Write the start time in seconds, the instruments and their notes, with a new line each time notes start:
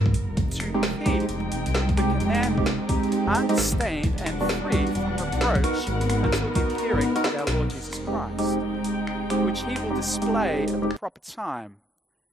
Already playing: detuned saw bass G#2, string section B3 A#4 F#5
0.06 kick
0.14 detuned saw bass F#1, open hi-hat
0.29 detuned saw bass D#1
0.37 detuned saw bass F1, string machine G#3 C4 D#4 G4, string section D#4, kick, closed hi-hat
0.51 closed hi-hat
0.58 string section G#3, finger snap, open hi-hat
0.74 synth stab G#3 C4 D#4 G4
0.82 string section G5, snare, closed hi-hat
1.06 synth stab G#3 C4 D#4 G4, kick, open hi-hat
1.20 closed hi-hat
1.29 detuned saw bass F1, closed hi-hat
1.52 detuned saw bass D#1, open hi-hat
1.66 detuned saw bass C2, closed hi-hat
1.74 finger snap, snare, closed hi-hat
1.89 kick, closed hi-hat
1.97 synth stab G#3 C4 D#4 G4, finger snap, open hi-hat
2.20 detuned saw bass F1, closed hi-hat
2.35 closed hi-hat
2.43 finger snap, open hi-hat
2.58 synth stab G#3 C4 D#4 G4, kick
2.66 snare, closed hi-hat
2.89 synth stab G#3 C4 D#4 G4, kick, open hi-hat
3.03 closed hi-hat
3.12 closed hi-hat
3.26 detuned saw bass F1
3.35 open hi-hat
3.49 synth stab G#3 C4 D#4 G4, closed hi-hat
3.58 detuned saw bass G#1, finger snap, snare, closed hi-hat
3.72 kick, closed hi-hat
3.80 detuned saw bass E1, string machine B3 D4 F#4, string section D4, finger snap, open hi-hat
4.03 detuned saw bass E1, kick, closed hi-hat
4.09 string section G3 F#5
4.18 closed hi-hat
4.26 finger snap, open hi-hat
4.41 synth stab G3 B3 D4 F#4
4.49 snare, closed hi-hat
4.72 synth stab G3 B3 D4 F#4, kick, open hi-hat
4.87 closed hi-hat
4.95 detuned saw bass E1, closed hi-hat
5.18 detuned saw bass D1, open hi-hat
5.32 detuned saw bass B1, closed hi-hat
5.41 finger snap, snare, closed hi-hat
5.55 kick, closed hi-hat
5.64 string section B3, synth stab B3 D#4 F#4 A#4, string machine D#4 A#4, finger snap, open hi-hat
5.69 string section A#4
5.87 detuned saw bass G#1, closed hi-hat
6.01 closed hi-hat
6.10 finger snap, open hi-hat
6.24 synth stab B3 D#4 F#4 A#4, kick
6.32 snare, closed hi-hat
6.55 synth stab B3 D#4 F#4 A#4, kick, open hi-hat
6.70 closed hi-hat
6.78 closed hi-hat
6.93 detuned saw bass G#1
7.01 open hi-hat
7.16 synth stab B3 D#4 F#4 A#4, closed hi-hat
7.24 finger snap, snare, closed hi-hat
7.38 closed hi-hat
7.47 detuned saw bass B1, snare, open hi-hat
7.70 detuned saw bass F1, string machine G#3 C4 D#4 G4, string section D#4, crash
7.93 finger snap, open hi-hat
7.98 string section G#3
8.07 synth stab G#3 C4 D#4 G4
8.31 string section G5
8.39 synth stab G#3 C4 D#4 G4, open hi-hat
8.84 open hi-hat
9.07 finger snap
9.30 synth stab G#3 C4 D#4 G4, finger snap, open hi-hat
9.76 finger snap, open hi-hat
9.90 synth stab G#3 C4 D#4 G4
10.22 synth stab G#3 C4 D#4 G4, open hi-hat
10.68 open hi-hat
10.82 synth stab G#3 C4 D#4 G4
10.91 finger snap